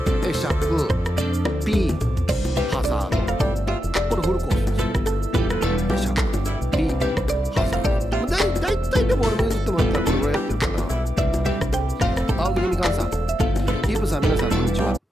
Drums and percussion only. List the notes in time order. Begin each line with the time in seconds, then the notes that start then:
0.06 kick, low conga, shaker
0.22 low bongo, shaker
0.34 open hi-hat, low conga
0.50 kick, cross-stick, shaker
0.62 high bongo, shaker
0.78 shaker
0.90 kick, cross-stick, mid tom, low bongo, shaker
1.06 cross-stick, shaker
1.18 low conga, shaker
1.34 shaker
1.45 cross-stick, low bongo
1.61 shaker
1.73 kick, high tom, high bongo, shaker
1.89 mid tom, low bongo, shaker
2.01 mid tom, high bongo, shaker
2.17 floor tom, shaker
2.29 kick, crash, low conga, shaker
2.45 low bongo, shaker
2.56 low conga, shaker
2.72 kick, cross-stick, shaker
2.84 high bongo, shaker
3.00 shaker
3.12 kick, cross-stick, mid tom, low bongo, shaker
3.28 cross-stick, shaker
3.40 kick, low conga, shaker
3.56 shaker
3.67 low bongo
3.84 shaker
3.95 cross-stick, clap, high bongo, shaker
4.11 low bongo, shaker
4.23 high bongo, shaker
4.40 shaker
4.51 kick, low conga, shaker
4.67 low bongo, shaker
4.79 low conga, shaker
4.95 kick, cross-stick, shaker
5.06 high bongo, shaker
5.23 shaker
5.34 kick, mid tom, low bongo, shaker
5.50 cross-stick, shaker
5.62 low conga, shaker
5.78 shaker
5.90 low bongo
6.06 shaker
6.17 kick, cross-stick, clap, high bongo, shaker
6.33 low bongo, shaker
6.45 high bongo, shaker
6.62 shaker
6.73 kick, low conga, shaker
6.89 low bongo, shaker
7.01 low conga, shaker
7.17 kick, cross-stick, shaker
7.28 high bongo, shaker
7.45 shaker
7.56 kick, cross-stick, mid tom, low bongo, shaker
7.72 cross-stick, shaker
7.84 kick, low conga, shaker
8.01 shaker
8.12 low bongo
8.28 shaker
8.40 cross-stick, clap, high bongo, shaker
8.56 low bongo, shaker
8.67 high bongo, shaker
8.84 shaker
8.95 kick, low conga, shaker
9.11 low bongo, shaker
9.23 open hi-hat, low conga
9.39 kick, cross-stick, shaker
9.50 high bongo, shaker
9.67 shaker
9.79 kick, mid tom, low bongo, shaker
9.94 cross-stick, shaker
10.06 low conga, shaker
10.23 shaker
10.34 cross-stick, low bongo
10.50 shaker
10.62 kick, cross-stick, clap, high bongo, shaker
10.78 low bongo, shaker
10.90 high bongo, shaker
11.06 shaker
11.18 kick, low conga, shaker
11.34 low bongo, shaker
11.45 low conga, shaker
11.61 kick, cross-stick, shaker
11.73 high bongo, shaker
11.89 shaker
12.01 kick, cross-stick, mid tom, low bongo, shaker
12.17 cross-stick, shaker
12.29 kick, low conga, shaker
12.45 shaker
12.56 low bongo
12.72 shaker
12.84 cross-stick, clap, high bongo, shaker
13.00 low bongo, shaker
13.12 high bongo, shaker
13.29 shaker
13.40 kick, low conga, shaker
13.56 low bongo, shaker
13.67 low conga, shaker
13.84 kick, cross-stick, shaker
13.95 high bongo, shaker
14.12 shaker
14.23 kick, mid tom, low bongo, shaker
14.39 cross-stick, shaker
14.51 low conga, shaker
14.67 shaker
14.79 low bongo
14.95 shaker